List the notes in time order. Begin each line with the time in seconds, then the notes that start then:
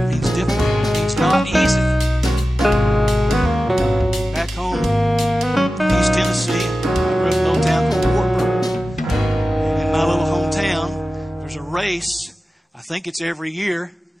Already playing: B1 A#2 F#3
0.12 high tom
0.22 A#1 F3 A#3 D#4 G#4, snare
0.46 B2 G#3, snare
0.57 G#1 D#3 G#3 C#4 F#4, kick, crash
0.83 snare
0.94 hi-hat pedal, ride
1.16 D#3 G#3 B3 C#4 D#4, ride
1.30 F#3 C#4, ride
1.51 F3 F#3 A#3 D#4 G#4, kick
1.64 B1, ride
2.00 hi-hat pedal, ride
2.23 D#3 G#3 C#4 F#4, snare, ride
2.37 hi-hat pedal
2.59 D#3 G#3 C#4 F4, snare, ride
2.63 B2 G#3
2.71 G#1, ride
3.08 hi-hat pedal, ride
3.29 D#3 G#3 C#4 F#4, ride
3.34 B3
3.42 D#2 D#3
3.47 A#3
3.67 A#2 F#3
3.77 G#1 C#3 F#3 B3 F4, ride
4.00 kick
4.13 hi-hat pedal, ride
4.35 snare, ride
4.48 ride
4.71 C#3 D#3 F#3 A#3 B3 F4
4.83 G#1, ride
5.18 hi-hat pedal, ride
5.41 D#3 B3, ride
5.54 D#3 F#3 G#3 C#4 F#4
5.78 F#3 D#4
5.89 A#1 C#3 F#3 B3 F4, ride
6.24 hi-hat pedal, ride
6.37 snare
6.48 F3 A#3 D#4 G#4, snare, ride
6.60 hi-hat pedal, ride
6.83 A#2 D#3 G#3 C#4 D#4, ride
6.87 F#3
6.95 D#2, ride
7.31 hi-hat pedal, ride
7.54 B2 C#3 D#3 F#3 A#3 F4, ride
7.67 ride
7.90 A#2 F#3, snare
8.02 A#1 D#3 G#3 C#4 F#4, ride
8.38 F3 A#3 D#4 G#4, hi-hat pedal, high tom
8.62 snare
8.74 high tom
8.96 muted upright bass stroke, high tom
9.04 G#2 D#3
9.08 G#1 F#2 D#3 A#3, kick, crash
9.13 B3 F#4
9.32 cymbal swell